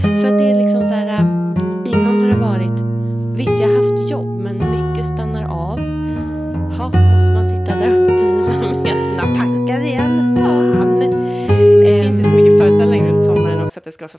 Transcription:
0.03 1.93 G#3 medium
0.03 1.65 D#5 medium
0.81 1.92 A#4 soft
1.18 1.55 F3 medium
1.56 1.93 F#3 medium
1.93 2.31 G#3 medium
1.93 4.21 A#4 loud
2.31 4.60 A#2 medium
3.47 4.61 G#4 medium
4.60 6.15 D#2 medium
4.60 5.77 F#4 medium
5.77 6.93 D#4 medium
6.16 6.54 D#2 soft
6.54 6.92 F2 medium
6.93 9.18 F#2 medium
6.93 7.68 F#4 medium
7.69 9.18 F#3 medium
7.69 8.84 F#4 medium
8.08 8.84 A#4 medium
8.47 9.18 C#3 soft
8.85 9.22 A#4 medium
9.22 11.45 B2 medium
9.22 9.97 B4 medium
9.98 10.73 B3 medium
9.98 11.11 B4 medium
10.36 11.49 F#4 medium
10.73 11.44 F#3 medium
10.73 11.10 B3 soft
11.12 11.44 B3 soft
11.48 13.70 G#2 medium
11.48 12.22 G#4 medium
11.87 12.97 G#3 soft
12.23 12.97 D#3 medium
12.23 13.37 G#4 medium
12.60 13.35 B4 medium
12.98 13.70 D#3 medium
12.98 13.70 G#3 soft
13.36 13.70 B4 loud

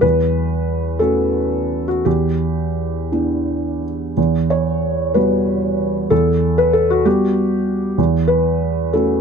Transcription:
0.01 0.97 E2 medium
0.01 1.00 B4 medium
0.99 2.01 A3 soft
0.99 2.01 C#4 soft
0.99 1.86 F#4 soft
0.99 1.87 A4 medium
1.88 2.05 F#4 medium
2.05 3.08 E2 soft
2.05 3.82 G4 medium
3.12 4.13 B3 soft
3.12 4.13 D4 soft
3.12 4.14 E4 soft
4.17 5.12 E2 soft
4.50 5.15 C#5 medium
5.14 6.07 G3 soft
5.14 6.07 B3 soft
5.14 6.07 F#4 soft
5.14 6.11 B4 medium
6.10 7.03 E2 medium
6.10 6.58 A4 medium
6.58 6.74 B4 medium
6.73 6.89 A4 medium
6.90 7.05 F#4 medium
7.05 7.94 G3 soft
7.05 7.94 B3 soft
7.05 7.94 F#4 soft
7.05 7.98 G4 medium
7.98 8.90 E2 medium
8.28 8.92 B4 medium
8.93 9.21 A3 soft
8.93 9.21 C#4 soft
8.93 9.21 F#4 soft
8.93 9.21 A4 medium

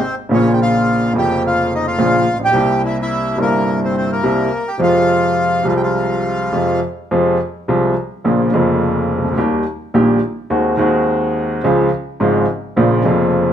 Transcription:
0.00 0.15 C4 medium
0.00 0.15 C5 medium
0.29 1.11 A#1 medium
0.29 1.11 A#2 medium
0.29 1.10 C#3 medium
0.29 1.11 F3 medium
0.29 1.11 A#3 medium
0.29 0.52 C#4 medium
0.33 1.12 F4 medium
0.33 0.53 C#5 medium
0.53 0.60 G5 medium
0.61 1.12 F4 medium
0.61 1.13 F5 medium
1.13 1.95 F1 medium
1.13 1.95 F2 medium
1.13 1.94 C#3 medium
1.13 1.94 F3 medium
1.13 1.95 A#3 medium
1.13 1.96 F4 medium
1.18 1.43 G4 medium
1.18 1.43 G5 medium
1.47 1.71 F4 medium
1.47 1.74 F5 medium
1.75 1.86 D#4 medium
1.75 1.86 D#5 medium
1.87 2.38 F4 medium
1.87 2.38 F5 medium
1.98 2.22 A#1 medium
1.98 2.22 A#2 medium
1.98 2.22 C#3 medium
1.98 2.22 F3 medium
1.98 2.22 A#3 medium
1.98 2.22 F4 medium
2.33 2.40 A1 soft
2.39 2.47 A#1 medium
2.44 2.54 B1 medium
2.44 2.81 G4 medium
2.44 2.82 G5 medium
2.52 3.34 C2 medium
2.52 3.34 C3 medium
2.52 3.34 G3 medium
2.52 3.35 A#3 medium
2.56 3.35 E4 medium
2.85 2.97 E4 medium
2.85 2.98 E5 medium
3.01 3.38 E4 medium
3.01 3.39 E5 medium
3.36 4.19 G1 medium
3.36 4.19 G2 medium
3.36 4.18 C3 medium
3.36 4.19 G3 medium
3.36 4.20 A#3 medium
3.40 3.80 A#3 medium
3.40 4.21 E4 medium
3.40 3.80 A#4 medium
3.84 3.95 C4 medium
3.84 3.96 C5 medium
3.97 4.09 C4 medium
3.97 4.11 C5 medium
4.12 4.63 A#3 medium
4.12 4.70 A#4 medium
4.23 4.48 C2 medium
4.23 4.48 C3 medium
4.23 4.48 G3 medium
4.23 4.48 A#3 medium
4.23 4.48 E4 medium
4.68 4.80 G4 medium
4.68 4.81 G5 medium
4.78 5.61 F2 medium
4.78 5.60 C3 medium
4.78 5.62 F3 medium
4.78 5.62 G#3 medium
4.82 5.62 F4 medium
4.82 5.63 F4 medium
4.82 5.67 F5 medium
5.63 6.49 C2 medium
5.63 6.49 C3 medium
5.63 6.48 F3 medium
5.63 6.49 G#3 medium
5.67 6.50 F4 medium
5.67 5.74 F4 soft
5.67 5.74 F5 medium
5.77 5.82 G5 medium
5.83 6.81 F4 medium
5.83 6.81 F5 medium
6.53 6.78 F2 medium
6.53 6.78 C3 medium
6.53 6.78 F3 medium
6.53 6.78 G#3 medium
6.53 6.78 F4 medium
7.11 7.36 F2 medium
7.11 7.36 C3 medium
7.11 7.36 F3 medium
7.11 7.36 G#3 medium
7.11 7.36 F4 medium
7.68 7.93 C2 medium
7.68 7.93 C3 medium
7.68 7.93 F3 medium
7.68 7.93 G#3 medium
7.68 7.93 F4 medium
8.24 8.49 A#1 medium
8.24 8.49 A#2 medium
8.24 8.49 C#3 medium
8.24 8.49 F3 medium
8.24 8.49 A#3 medium
8.24 8.50 F4 medium
8.52 9.35 F1 medium
8.52 9.35 F2 medium
8.52 9.34 C#3 medium
8.52 9.34 F3 medium
8.52 9.35 A#3 medium
8.52 9.36 F4 medium
9.18 9.25 C2 medium
9.24 9.32 C#2 medium
9.31 9.39 D2 medium
9.37 9.63 D#2 medium
9.37 9.62 D#3 medium
9.37 9.62 G3 medium
9.37 9.62 A#3 medium
9.37 9.62 G4 medium
9.94 10.18 A#1 medium
9.94 10.18 A#2 medium
9.94 10.18 D#3 medium
9.94 10.18 G3 medium
9.94 10.18 A#3 medium
9.94 10.19 G4 medium
10.50 10.74 D#2 medium
10.50 10.74 D#3 medium
10.50 10.75 G#3 medium
10.50 10.75 C4 medium
10.50 10.75 F#4 medium
10.77 11.60 D#2 medium
10.77 11.60 D#3 medium
10.77 11.60 G#3 medium
10.77 11.60 C4 medium
10.81 11.61 F#4 medium
11.64 11.88 C#2 medium
11.64 11.88 C#3 medium
11.64 11.88 F3 medium
11.64 11.88 G#3 medium
11.64 11.88 F4 medium
12.20 12.44 G#1 medium
12.20 12.45 G#2 medium
12.20 12.44 C#3 medium
12.20 12.44 F3 medium
12.20 12.44 G#3 medium
12.20 12.45 F4 medium
12.76 13.02 A#1 medium
12.76 13.02 A#2 medium
12.76 13.02 C#3 medium
12.76 13.01 F3 medium
12.76 13.02 A#3 medium
12.76 13.02 F4 medium
13.03 13.53 F1 medium
13.03 13.53 F2 medium
13.03 13.53 C#3 medium
13.03 13.53 F3 medium
13.03 13.53 A#3 medium
13.08 13.53 F4 medium

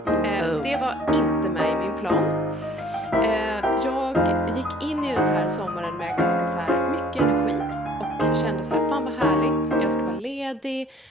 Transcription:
0.07 1.04 D#2 medium
0.07 1.04 D#3 medium
0.07 0.45 G#4 medium
0.07 0.45 C5 medium
0.07 0.45 D#5 loud
0.58 0.73 F5 medium
0.74 0.89 G5 medium
0.91 0.99 G#5 medium
1.00 1.06 D#5 medium
1.07 2.05 D#2 medium
1.07 2.06 D#3 medium
1.07 1.46 C#4 medium
1.07 1.46 D#4 medium
1.07 1.46 G4 medium
1.07 1.46 A#4 medium
1.07 1.46 D#5 loud
1.58 1.97 C#4 medium
1.58 1.97 D#4 medium
1.58 1.97 G4 medium
1.58 1.97 A#4 medium
1.58 1.97 D#5 loud
2.09 3.07 G#1 medium
2.09 3.08 G#2 medium
2.09 2.48 C4 medium
2.09 2.48 D#4 medium
2.09 2.48 F4 medium
2.09 2.48 G#4 medium
2.09 2.48 D#5 medium
2.62 2.77 D#5 medium
2.78 2.93 F5 medium
2.94 3.02 G5 medium
3.04 3.27 F5 medium
3.12 4.10 C2 medium
3.12 4.10 C3 medium
3.12 3.50 C4 medium
3.12 3.50 E4 medium
3.12 3.50 G4 medium
3.12 3.50 A#4 medium
3.12 3.51 E5 medium
3.63 4.01 C4 medium
3.63 4.01 E4 medium
3.63 4.01 G4 medium
3.63 4.01 A#4 medium
3.63 4.01 G5 medium
4.15 5.12 F1 medium
4.15 5.12 F2 medium
4.15 4.52 D#4 medium
4.15 4.52 F4 medium
4.15 4.52 G#4 medium
4.15 4.52 C5 medium
4.15 4.52 F5 medium
4.65 4.96 D#6 medium
4.98 5.06 C6 medium
5.06 5.30 G#5 medium
5.16 6.13 G#1 medium
5.16 6.13 G#2 medium
5.16 5.54 D#4 loud
5.16 5.54 F#4 medium
5.16 5.54 G#4 medium
5.16 5.54 C5 medium
5.16 5.48 F#5 loud
5.67 5.82 D#6 medium
5.83 5.98 C6 medium
5.99 6.07 G#5 medium
6.09 6.33 F#5 medium
6.17 7.15 F1 medium
6.17 7.15 F2 medium
6.17 6.55 C#4 medium
6.17 6.55 F4 medium
6.17 6.56 G#4 medium
6.17 6.56 C5 medium
6.17 6.55 F5 loud
6.68 7.06 C#4 medium
6.68 7.06 F4 medium
6.68 7.06 G#4 medium
6.68 7.06 C5 medium
6.68 7.06 F5 loud
7.18 8.16 D2 medium
7.18 8.16 D3 medium
7.18 7.56 D4 medium
7.18 7.56 F4 medium
7.18 7.56 G#4 medium
7.18 7.56 B4 medium
7.18 7.51 F5 loud
7.60 7.68 G5 medium
7.69 7.84 F5 medium
7.85 8.01 G#5 medium
8.03 8.11 G5 medium
8.10 8.34 G#5 medium
8.19 9.17 D#2 medium
8.19 9.17 D#3 medium
8.19 8.58 D#4 medium
8.19 8.58 G#4 medium
8.19 8.58 C5 medium
8.71 9.09 D#4 medium
8.71 9.09 G#4 medium
8.71 9.09 A#4 medium
9.21 10.18 D#2 medium
9.21 10.18 D#3 medium
9.21 9.59 A#3 medium
9.21 9.59 C#4 medium
9.21 9.59 D#4 medium
9.21 9.59 G4 medium
9.21 9.59 C#5 loud
9.71 10.09 A#3 medium
9.71 10.09 C#4 medium
9.71 10.09 D#4 medium
9.71 10.09 G4 medium
9.71 10.09 C5 medium

